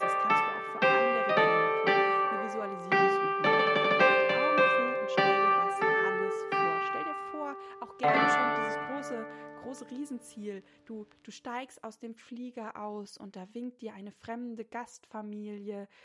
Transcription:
0.00 1.88 D3 medium
0.00 0.82 G4 medium
0.00 1.11 A4 medium
0.00 1.35 D5 medium
0.30 2.20 A4 medium
0.82 1.86 G4 medium
0.82 2.36 C5 medium
1.29 1.43 D#5 medium
1.37 3.27 A4 medium
1.37 1.87 D5 medium
1.87 2.91 G4 medium
1.87 2.36 D5 medium
2.36 3.44 C5 medium
2.92 3.99 G4 loud
3.44 5.36 A4 medium
3.44 3.53 D5 loud
3.53 3.59 D5 medium
3.59 3.66 D5 loud
3.67 3.75 D5 medium
3.75 3.84 D5 loud
3.84 3.90 D5 medium
3.90 4.29 D5 medium
3.99 5.17 G4 medium
3.99 4.57 C5 loud
4.29 5.18 D5 loud
4.58 6.29 C5 loud
5.17 6.51 G4 loud
5.17 7.28 D5 loud
5.81 7.72 A4 medium
6.52 8.56 G4 medium
8.03 12.67 D3 medium
8.08 12.72 A3 medium
8.13 12.78 D4 medium
8.13 12.75 D4 medium
8.13 12.77 D5 medium
8.18 12.78 A4 medium
8.22 12.82 D5 medium

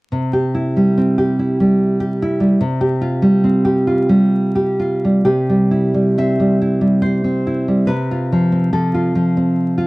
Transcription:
0.12 2.56 C3 soft
0.33 1.17 G4 soft
0.55 1.38 E4 soft
0.77 1.59 G3 soft
0.98 2.20 C4 soft
1.18 1.99 G4 soft
1.39 2.21 E4 soft
1.60 2.39 G3 soft
2.00 2.59 G4 medium
2.22 2.61 E4 medium
2.40 2.60 G3 soft
2.61 5.22 C3 medium
2.81 3.64 G4 medium
3.02 3.86 F4 medium
3.22 4.08 G3 soft
3.44 4.79 C4 soft
3.65 4.54 G4 medium
3.87 4.78 F4 soft
4.09 5.03 G3 soft
4.55 5.24 G4 soft
4.80 5.26 F4 soft
5.05 5.26 G3 soft
5.25 7.85 C3 soft
5.25 6.15 G4 medium
5.49 5.93 G3 soft
5.71 6.60 E4 soft
5.94 6.38 G3 soft
6.18 7.23 C4 soft
6.18 7.00 E5 medium
6.40 6.80 G3 soft
6.62 7.46 E4 soft
6.81 7.67 G3 soft
7.02 7.84 C5 medium
7.24 7.89 C4 soft
7.47 7.89 E4 soft
7.68 7.89 G3 soft
7.87 9.87 C3 soft
7.87 8.70 B4 medium
8.11 8.93 F4 soft
8.32 8.72 F3 soft
8.52 9.36 C4 soft
8.73 9.14 F3 soft
8.73 9.87 A4 medium
8.94 9.77 F4 soft
9.15 9.87 F3 soft
9.37 9.87 C4 soft
9.78 9.87 F4 soft

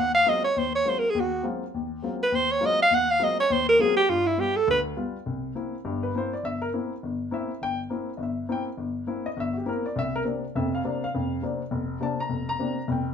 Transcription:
0.00 0.22 D#2 medium
0.00 0.14 F#5 loud
0.15 0.30 F5 loud
0.26 0.45 F#3 medium
0.26 0.45 G#3 soft
0.26 0.45 A#3 soft
0.26 0.45 C4 soft
0.26 0.45 F4 medium
0.26 0.44 D#5 medium
0.44 0.60 C#5 medium
0.56 0.81 D#2 medium
0.56 0.75 C5 medium
0.76 0.91 C#5 loud
0.85 1.04 F#3 medium
0.85 1.04 G#3 soft
0.85 1.04 A#3 soft
0.85 1.04 C4 soft
0.85 1.04 F4 medium
0.89 1.01 C5 medium
0.99 1.12 A#4 medium
1.10 1.22 G#4 medium
1.15 1.39 D#2 medium
1.20 1.46 F#4 medium
1.43 1.62 F#3 medium
1.43 1.62 G#3 medium
1.43 1.63 A#3 medium
1.43 1.62 C4 medium
1.43 1.63 F4 medium
1.74 1.99 D#2 medium
2.02 2.21 F#3 medium
2.02 2.22 G#3 soft
2.02 2.22 A#3 soft
2.02 2.22 C4 soft
2.02 2.22 F4 medium
2.23 2.37 B4 medium
2.32 2.57 D#2 medium
2.32 2.53 C5 medium
2.52 2.68 C#5 medium
2.61 2.80 F#3 medium
2.61 2.80 G#3 medium
2.61 2.80 A#3 medium
2.61 2.80 C4 soft
2.61 2.80 F4 medium
2.66 2.81 D#5 loud
2.83 2.96 F5 loud
2.91 3.16 D#2 medium
2.95 3.13 F#5 medium
3.11 3.25 F5 loud
3.19 3.39 F#3 medium
3.19 3.39 G#3 soft
3.19 3.39 A#3 soft
3.19 3.39 C4 soft
3.19 3.39 F4 medium
3.24 3.40 D#5 medium
3.40 3.54 C#5 medium
3.50 3.75 D#2 medium
3.50 3.68 C5 medium
3.69 3.83 A#4 loud
3.79 3.98 F#3 medium
3.79 3.98 G#3 medium
3.79 3.98 A#3 medium
3.79 3.98 C4 medium
3.79 3.98 F4 medium
3.79 3.96 G#4 medium
3.97 4.11 G4 loud
4.09 4.34 G2 medium
4.09 4.28 F4 medium
4.27 4.42 E4 medium
4.38 4.57 G3 medium
4.38 4.57 B3 soft
4.38 4.57 F4 medium
4.38 4.58 G4 medium
4.56 4.68 A4 medium
4.68 4.92 D2 medium
4.68 4.80 B4 medium
4.97 5.15 G3 medium
4.97 5.16 B3 medium
4.97 5.16 F4 medium
5.26 5.51 C2 medium
5.55 5.74 A#3 medium
5.55 5.74 C4 soft
5.55 5.74 E4 medium
5.85 6.10 G1 medium
5.85 6.10 G2 medium
6.03 6.14 B4 medium
6.15 6.33 A#3 medium
6.15 6.34 C4 medium
6.15 6.34 E4 medium
6.15 6.33 C5 medium
6.33 6.44 D5 medium
6.43 6.69 G1 medium
6.43 6.61 E5 medium
6.62 6.68 A#4 medium
6.73 6.92 A#3 medium
6.73 6.92 C4 soft
6.73 6.92 E4 medium
7.03 7.28 G1 medium
7.31 7.50 A#3 medium
7.31 7.51 C4 medium
7.31 7.51 E4 medium
7.31 7.60 E5 medium
7.62 7.86 G1 medium
7.62 7.79 G5 loud
7.90 8.09 A#3 medium
7.90 8.09 C4 medium
7.90 8.09 E4 medium
8.17 8.44 G1 medium
8.17 8.19 D#5 soft
8.23 8.48 E5 medium
8.49 8.68 A#3 medium
8.49 8.68 C4 medium
8.49 8.68 E4 medium
8.49 8.62 G5 medium
8.77 9.03 G1 medium
9.07 9.26 A#3 medium
9.07 9.26 C4 soft
9.07 9.26 E4 medium
9.26 9.37 D#5 medium
9.37 9.62 G1 medium
9.37 9.56 E5 medium
9.57 9.67 G4 medium
9.66 9.85 A#3 medium
9.66 9.85 C4 medium
9.66 9.85 E4 medium
9.66 9.85 A#4 medium
9.86 9.96 D5 medium
9.96 10.21 C2 medium
9.96 10.14 E5 loud
10.16 10.22 A#4 loud
10.24 10.43 C3 medium
10.24 10.43 A#3 soft
10.24 10.44 C4 soft
10.24 10.44 D4 medium
10.55 10.80 F1 medium
10.55 10.80 F2 medium
10.55 10.72 E5 medium
10.75 11.00 F5 medium
10.84 11.03 C3 medium
10.84 11.03 A#3 medium
10.84 11.03 C4 medium
10.84 11.03 D4 medium
11.04 11.40 F5 medium
11.14 11.39 F1 medium
11.14 11.38 F2 medium
11.42 11.61 C3 medium
11.42 11.61 A#3 soft
11.42 11.61 C4 medium
11.42 11.61 D4 medium
11.42 11.60 D5 medium
11.71 11.96 F1 medium
12.00 12.19 C3 medium
12.00 12.19 A#3 medium
12.00 12.19 C4 medium
12.00 12.19 D4 medium
12.00 12.19 A5 medium
12.20 12.46 A#5 medium
12.29 12.55 F1 medium
12.49 12.86 A#5 medium
12.59 12.78 C3 medium
12.59 12.78 A#3 soft
12.59 12.78 C4 soft
12.59 12.78 D4 medium
12.88 13.13 F1 medium
12.88 13.07 G5 medium

